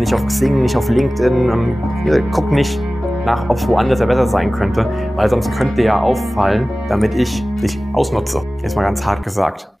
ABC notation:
X:1
M:3/4
L:1/8
Q:1/4=99
K:Fphr
V:1 name="Felt piano"
D,,2 A,2 [Fc]2 | D,,2 A,2 [Fd]2 | D,,2 B,2 [Ge]2 | D,,2 B,2 [Fd]2 |
D,,2 A,2 [Fc]2 |]
V:2 name="Cello" clef=bass
A,4 F,2 | F, F, F, F, F, F, | G, G, G, G, G, G, | B, B, B, B, B, B, |
A, A, A, A, A, A, |]
V:3 name="Sub bass" clef=bass
D,,6- | D,,6- | D,,6 | D,,6- |
D,,6 |]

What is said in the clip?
nicht auf Xing, nicht auf LinkedIn und guck nicht nach, ob es woanders ja besser sein könnte, weil sonst könnte ja auffallen, damit ich dich ausnutze. Jetzt mal ganz hart gesagt.